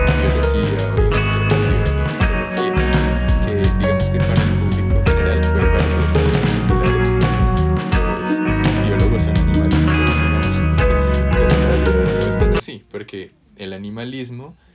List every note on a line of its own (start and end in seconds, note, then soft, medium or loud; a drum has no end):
0.00 0.62 C#2 medium
0.00 1.09 E3 medium
0.00 1.10 G#3 medium
0.00 1.11 B3 medium
0.00 1.12 D#4 medium
0.00 0.38 B4 medium
0.07 snare loud
0.07 closed hi-hat medium
0.28 snare soft
0.43 0.92 A#4 medium
0.43 closed hi-hat medium
0.62 1.11 G#1 medium
0.62 snare soft
0.79 closed hi-hat medium
0.97 1.45 G#4 medium
0.97 kick medium
1.12 1.82 G#1 medium
1.12 2.16 E3 medium
1.12 2.17 G#3 medium
1.12 2.18 B3 medium
1.12 closed hi-hat medium
1.18 2.19 F#4 loud
1.33 closed hi-hat soft
1.50 1.99 G#4 medium
1.50 snare loud
1.50 closed hi-hat medium
1.69 kick medium
1.86 2.02 C#2 medium
1.86 closed hi-hat medium
2.06 snare soft
2.20 2.71 F#3 loud
2.20 2.71 A#3 medium
2.20 2.72 C#4 medium
2.20 2.72 D#4 loud
2.20 kick loud
2.20 closed hi-hat medium
2.57 3.06 F#4 medium
2.57 closed hi-hat medium
2.73 3.48 B1 medium
2.73 5.02 F#3 medium
2.73 5.03 A#3 medium
2.73 snare soft
2.78 5.04 C#4 medium
2.78 5.05 D#4 loud
2.93 snare loud
2.93 closed hi-hat medium
3.28 kick medium
3.28 closed hi-hat medium
3.48 3.97 F#1 medium
3.64 kick loud
3.64 closed hi-hat medium
3.83 4.94 C#5 medium
3.83 closed hi-hat soft
4.00 4.68 F#1 medium
4.00 closed hi-hat medium
4.20 snare soft
4.36 snare loud
4.36 closed hi-hat medium
4.71 5.03 F#1 medium
4.71 closed hi-hat medium
4.90 kick medium
5.06 5.58 D#2 loud
5.06 5.57 F#3 medium
5.06 5.57 A#3 medium
5.06 5.58 C#4 medium
5.06 5.58 D#4 medium
5.06 5.56 A#4 medium
5.06 kick loud
5.06 closed hi-hat medium
5.43 closed hi-hat medium
5.59 6.33 D#2 medium
5.59 6.80 F#3 medium
5.59 6.81 A#3 medium
5.59 6.09 A#4 medium
5.59 kick loud
5.63 6.82 C#4 medium
5.63 6.83 D#4 medium
5.79 snare loud
5.79 closed hi-hat medium
5.99 snare soft
6.15 6.63 G#4 medium
6.15 snare medium
6.15 closed hi-hat medium
6.24 snare medium
6.24 closed hi-hat medium
6.33 6.83 A#1 medium
6.33 snare medium
6.33 closed hi-hat medium
6.42 snare medium
6.42 closed hi-hat medium
6.50 closed hi-hat medium
6.69 7.17 F#4 medium
6.69 kick medium
6.84 7.54 A#1 medium
6.84 7.88 F#3 medium
6.84 7.89 A#3 medium
6.84 7.90 C#4 medium
6.84 closed hi-hat medium
6.90 7.91 G#4 loud
7.05 closed hi-hat soft
7.21 7.71 F#4 medium
7.21 snare loud
7.21 closed hi-hat medium
7.40 kick medium
7.57 7.74 D#2 medium
7.57 closed hi-hat medium
7.77 snare soft
7.92 8.42 F#3 medium
7.92 8.43 A#3 medium
7.92 8.43 B3 medium
7.92 8.44 D#4 loud
7.92 kick loud
7.92 closed hi-hat medium
8.29 8.78 D#4 medium
8.45 9.21 G#1 medium
8.45 9.85 F#3 medium
8.45 9.86 A#3 medium
8.49 9.87 B3 medium
8.49 9.88 D#4 medium
8.64 snare loud
8.64 closed hi-hat medium
9.00 kick medium
9.00 closed hi-hat medium
9.20 9.68 D#2 medium
9.35 kick loud
9.35 closed hi-hat medium
9.54 10.65 D#4 medium
9.54 closed hi-hat soft
9.71 10.40 D#2 medium
9.71 snare loud
9.71 closed hi-hat medium
9.88 10.73 F#3 medium
9.88 10.74 A#3 medium
9.88 snare soft
9.92 10.75 B3 medium
9.92 10.76 G#4 medium
10.07 snare loud
10.07 closed hi-hat medium
10.43 10.60 F#1 medium
10.43 closed hi-hat medium
10.62 10.76 D#2 medium
10.78 11.29 C#2 medium
10.78 11.28 E3 medium
10.78 12.60 F#3 medium
10.78 11.29 G#3 medium
10.78 11.29 B3 medium
10.78 11.30 D#4 medium
10.78 12.60 F#4 medium
10.78 11.27 B4 medium
10.78 kick loud
10.78 closed hi-hat medium
11.14 closed hi-hat medium
11.31 12.05 C#2 medium
11.31 12.52 E3 medium
11.31 12.53 G#3 medium
11.31 11.81 B4 medium
11.31 kick medium
11.35 12.54 B3 medium
11.35 12.55 D#4 medium
11.50 snare loud
11.50 closed hi-hat medium
11.70 snare soft
11.85 12.35 A#4 medium
11.85 closed hi-hat medium
12.05 12.54 G#1 medium
12.05 snare soft
12.21 closed hi-hat medium
12.40 12.60 G#4 medium
12.40 kick medium
12.55 12.60 E3 loud
12.55 closed hi-hat medium